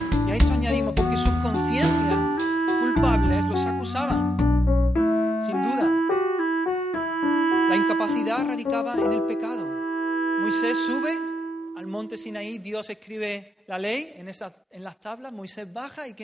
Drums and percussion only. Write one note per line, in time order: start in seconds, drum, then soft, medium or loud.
0.12 kick medium
0.12 closed hi-hat medium
0.40 kick loud
0.40 snare soft
0.40 closed hi-hat medium
0.69 closed hi-hat medium
0.97 kick medium
0.97 closed hi-hat medium
1.25 kick medium
1.25 snare soft
1.25 closed hi-hat medium
1.54 closed hi-hat medium
1.83 snare loud
1.83 closed hi-hat medium
2.11 closed hi-hat medium
2.39 closed hi-hat medium
2.68 closed hi-hat medium